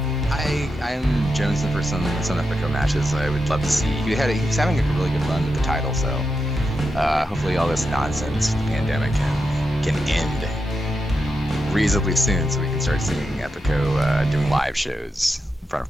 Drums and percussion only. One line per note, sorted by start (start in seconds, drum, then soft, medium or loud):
0.03 crash medium
0.23 kick loud
0.43 snare loud
0.43 crash medium
0.84 crash medium
1.03 kick loud
1.23 crash medium
1.64 crash medium
2.03 snare loud
2.03 crash medium
2.43 crash medium
2.82 kick loud
2.82 crash medium
3.22 crash medium
3.61 snare loud
3.61 crash medium
3.81 kick loud
4.00 crash medium
4.38 crash medium
4.79 kick loud
4.79 crash medium
5.19 snare loud
5.19 crash medium
5.58 kick loud
5.58 crash medium
5.97 kick loud
5.97 crash medium
6.37 crash medium
6.57 kick loud
6.77 snare loud
6.77 crash medium
6.99 snare soft
7.16 crash medium
7.58 snare medium
7.79 snare medium
7.95 high tom medium
8.15 high tom medium
8.35 mid tom medium
8.55 mid tom medium
8.75 floor tom loud
8.94 floor tom loud
9.13 kick loud
9.13 crash loud
9.13 crash medium
9.53 crash medium
9.92 snare loud
9.92 crash medium
10.11 kick loud
10.32 crash medium
10.70 crash medium
11.10 kick loud
11.10 crash medium
11.48 snare loud
11.48 crash medium
11.88 kick loud
11.88 crash medium
12.27 kick loud
12.27 crash medium
12.67 crash medium
12.86 kick loud
13.06 snare loud
13.06 crash medium
13.45 crash medium
13.65 kick loud
13.85 crash medium
14.24 crash medium
14.46 snare soft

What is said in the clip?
I I'm jonesing for some some Epico matches. I would love to see. He had he was having like a really good run with the title, so uh, hopefully all this nonsense, the pandemic, can can end reasonably soon, so we can start seeing Epico uh, doing live shows in front of